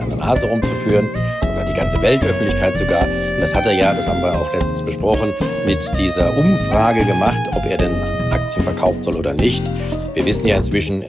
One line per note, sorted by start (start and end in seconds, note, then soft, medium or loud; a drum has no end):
0.00 0.16 A#1 medium
0.00 0.37 C3 medium
0.00 0.37 F3 medium
0.00 0.37 A#3 medium
0.00 0.38 D#4 medium
0.00 0.38 G#4 medium
0.11 closed hi-hat medium
0.23 0.45 G#1 medium
0.35 0.51 D#4 medium
0.35 0.60 D5 medium
0.35 kick medium
0.35 closed hi-hat medium
0.62 0.73 A#2 medium
0.62 1.17 C3 medium
0.62 1.17 F3 medium
0.62 1.17 A#3 medium
0.62 1.17 D#4 medium
0.62 1.17 G4 medium
0.62 1.16 C5 medium
0.62 snare loud
0.62 closed hi-hat medium
0.76 muted upright bass stroke soft
0.89 1.00 A#1 medium
0.89 1.04 A#3 medium
0.89 closed hi-hat medium
1.15 1.26 A#1 medium
1.15 1.43 D#5 medium
1.15 closed hi-hat medium
1.41 1.75 F#1 medium
1.41 1.97 C#3 medium
1.41 1.97 F#3 medium
1.41 1.97 B3 medium
1.41 1.57 C#4 medium
1.41 1.97 E4 medium
1.41 1.97 G#4 medium
1.41 2.24 E5 medium
1.41 kick loud
1.41 closed hi-hat medium
1.69 closed hi-hat medium
1.81 2.03 E1 medium
1.95 2.11 E4 medium
1.95 kick medium
1.95 closed hi-hat medium
2.21 2.32 F#2 medium
2.21 2.76 C#3 medium
2.21 2.77 F#3 soft
2.21 2.77 B3 medium
2.21 2.77 E4 medium
2.21 2.77 A#4 medium
2.21 2.77 C#5 medium
2.21 snare loud
2.21 closed hi-hat medium
2.35 muted upright bass stroke soft
2.48 2.59 F#1 medium
2.48 2.64 B3 medium
2.48 closed hi-hat medium
2.75 2.86 E1 medium
2.75 3.55 D5 medium
2.75 high tom medium
2.89 snare medium
3.01 3.34 F1 medium
3.01 3.56 C3 medium
3.01 3.56 F3 medium
3.01 3.56 A#3 medium
3.01 3.16 C4 medium
3.01 3.56 D#4 medium
3.01 3.57 G4 medium
3.01 kick loud
3.01 closed hi-hat medium
3.28 closed hi-hat medium
3.41 3.63 D#2 medium
3.54 3.70 D#4 medium
3.54 3.83 G5 loud
3.54 kick medium
3.54 closed hi-hat medium
3.81 3.92 F2 medium
3.81 4.36 C3 medium
3.81 4.36 F3 medium
3.81 4.36 A#3 medium
3.81 4.36 D#4 medium
3.81 4.36 G4 medium
3.81 4.36 F5 medium
3.81 snare loud
3.81 closed hi-hat medium
3.93 muted upright bass stroke soft
4.07 4.18 F1 medium
4.07 4.23 A#3 medium
4.07 closed hi-hat medium
4.33 4.45 D#2 medium
4.33 4.87 C5 medium
4.33 closed hi-hat medium
4.61 4.94 D#2 medium
4.61 5.15 C3 medium
4.61 5.15 F3 medium
4.61 5.16 A#3 medium
4.61 4.76 C4 medium
4.61 5.16 D#4 medium
4.61 5.16 G#4 medium
4.61 kick medium
4.61 closed hi-hat medium
4.88 closed hi-hat medium
5.00 5.22 C#2 medium
5.14 5.29 D#4 medium
5.14 5.38 C#5 medium
5.14 kick medium
5.14 closed hi-hat medium
5.40 5.95 C3 medium
5.40 5.51 D#3 medium
5.40 5.95 F3 medium
5.40 5.95 A#3 medium
5.40 5.95 D#4 medium
5.40 5.95 A#4 medium
5.40 5.88 C#5 medium
5.40 snare medium
5.40 closed hi-hat medium
5.53 muted upright bass stroke soft
5.66 5.77 D#2 medium
5.66 5.82 A#3 medium
5.66 closed hi-hat medium
5.87 5.96 F5 medium
5.93 6.04 C2 medium
5.93 6.75 D#5 medium
5.93 closed hi-hat medium
6.20 6.53 A#1 medium
6.20 6.75 C3 medium
6.20 6.75 F3 medium
6.20 6.75 A#3 medium
6.20 6.36 C4 medium
6.20 6.75 D#4 medium
6.20 6.75 G#4 medium
6.20 kick medium
6.20 closed hi-hat medium
6.47 closed hi-hat medium
6.60 6.82 G#1 medium
6.73 6.88 D#4 medium
6.73 7.54 G#5 loud
6.73 kick medium
6.73 closed hi-hat medium
6.99 7.10 A#2 medium
6.99 7.54 C3 medium
6.99 7.54 F3 medium
6.99 7.55 A#3 medium
6.99 7.54 D#4 medium
6.99 7.55 G#4 medium
6.99 snare loud
6.99 closed hi-hat medium
7.13 muted upright bass stroke soft
7.26 7.37 A#1 medium
7.26 7.41 A#3 medium
7.26 closed hi-hat medium
7.52 7.63 G1 medium
7.52 7.79 F5 medium
7.52 closed hi-hat medium
7.79 8.12 F#1 medium
7.79 8.34 C#3 medium
7.79 8.34 F#3 medium
7.79 8.34 B3 medium
7.79 7.94 C#4 medium
7.79 8.34 E4 medium
7.79 8.34 G#4 medium
7.79 8.82 D#5 medium
7.79 kick medium
7.79 closed hi-hat medium
8.06 closed hi-hat medium
8.19 8.41 E1 medium
8.32 8.48 E4 medium
8.32 kick medium
8.32 closed hi-hat medium
8.59 8.70 F#2 medium
8.59 9.14 C#3 medium
8.59 9.14 F#3 medium
8.59 9.14 B3 medium
8.59 9.14 E4 medium
8.59 9.14 G#4 medium
8.59 snare loud
8.59 closed hi-hat medium
8.72 muted upright bass stroke soft
8.85 8.96 F#1 medium
8.85 9.01 B3 medium
8.85 closed hi-hat medium
9.12 9.23 F#1 medium
9.12 closed hi-hat medium
9.39 10.04 F1 medium
9.39 9.94 C3 medium
9.39 9.94 F3 medium
9.39 9.94 A#3 medium
9.39 9.54 C4 medium
9.39 9.94 D#4 medium
9.39 9.94 G4 medium
9.39 kick loud
9.39 crash medium
9.54 9.66 G5 medium
9.66 9.78 F5 medium
9.66 closed hi-hat medium
9.80 9.92 D5 medium
9.92 10.07 D#4 medium
9.92 10.06 D#5 loud
9.92 closed hi-hat medium
10.08 10.20 C#5 medium
10.18 10.73 C3 medium
10.18 10.74 F3 medium
10.18 10.74 A#3 medium
10.18 10.71 D#4 medium
10.18 10.74 G4 medium
10.18 10.32 C5 medium
10.18 muted upright bass stroke soft
10.18 snare medium
10.18 closed hi-hat medium
10.31 10.42 F1 medium
10.31 10.46 A#4 medium
10.45 10.59 F1 medium
10.45 10.60 A#3 medium
10.45 closed hi-hat medium
10.49 10.60 G#4 medium
10.57 10.69 C2 medium
10.63 10.73 C4 soft
10.71 10.92 D#2 medium
10.71 10.85 D#4 medium
10.71 closed hi-hat medium
10.87 10.92 G#4 medium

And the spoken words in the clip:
an der Nase rumzuführen oder die ganze Weltöffentlichkeit sogar. Und das hat er ja, das haben wir auch letztens besprochen, mit dieser Umfrage gemacht, ob er denn Aktien verkaufen soll oder nicht. Wir wissen ja inzwischen,